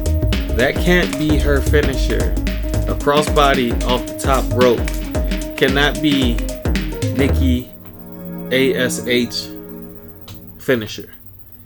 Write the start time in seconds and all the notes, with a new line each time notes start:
0.06 D#2 D#4, closed hi-hat
0.22 A#1 D#4, mid tom
0.33 C#4, kick, snare, closed hi-hat
0.49 C#2 D#5, closed hi-hat
0.59 D#4, finger snap, closed hi-hat
0.76 D#4, kick, closed hi-hat
0.86 D#4, closed hi-hat
1.03 C#4, snare, closed hi-hat
1.09 finger snap, closed hi-hat
1.13 D#5, closed hi-hat
1.18 closed hi-hat
1.29 C#2 D#4, kick, closed hi-hat
1.40 D#4, closed hi-hat
1.56 D#4, closed hi-hat
1.66 C#2 C#4, closed hi-hat, mid tom
1.83 G#1 D#5, finger snap, kick, snare, closed hi-hat
1.93 D#4, closed hi-hat
2.10 D#4, finger snap, closed hi-hat
2.20 B1 D#4, kick, closed hi-hat
2.37 G#1 C#4, closed hi-hat
2.47 D#5, snare, closed hi-hat
2.63 D#4, closed hi-hat
2.69 closed hi-hat
2.74 D#4, kick, closed hi-hat, mid tom
2.82 closed hi-hat
2.90 G#1 D#4, closed hi-hat
3.00 C#4, closed hi-hat
3.17 D#5, snare, closed hi-hat
3.27 D#4, finger snap, kick, closed hi-hat
3.36 closed hi-hat
3.44 D#4, closed hi-hat
3.54 D#4, snare, closed hi-hat
3.71 C#4, kick, closed hi-hat
3.81 D#5, closed hi-hat
3.89 snare
3.97 D#4, closed hi-hat
4.08 D#4, closed hi-hat
4.24 D#4, kick, closed hi-hat
4.34 C#4, closed hi-hat
4.51 D#5, closed hi-hat, mid tom
4.61 D#4, snare, closed hi-hat
4.78 D#4, kick, closed hi-hat
4.84 finger snap, closed hi-hat
4.88 D#4, closed hi-hat
4.93 closed hi-hat
4.97 closed hi-hat
5.04 C#4, closed hi-hat
5.15 D#5, kick, closed hi-hat
5.31 D#4, snare, closed hi-hat
5.41 D#4, closed hi-hat
5.58 D#4, finger snap, closed hi-hat
5.68 C4, kick, snare, closed hi-hat
5.85 D#5, closed hi-hat
5.95 D#4, closed hi-hat
6.12 D#4, finger snap, snare, closed hi-hat
6.22 D#4, kick, closed hi-hat
6.38 C4, finger snap, closed hi-hat
6.49 D#5, closed hi-hat
6.65 D#3, kick, closed hi-hat
6.75 D#3, snare, closed hi-hat
6.92 A#4, closed hi-hat
7.02 C4, closed hi-hat, mid tom
7.19 D#5, kick, closed hi-hat
7.21 kick
7.24 kick
7.26 kick
7.29 D#2 F3 D#4, kick
7.33 kick
7.37 A#3, kick
7.41 kick
7.48 D#4
7.54 G#4
7.62 C#5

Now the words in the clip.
That can't be her finisher. A crossbody off the top rope cannot be Nikki ASH finisher.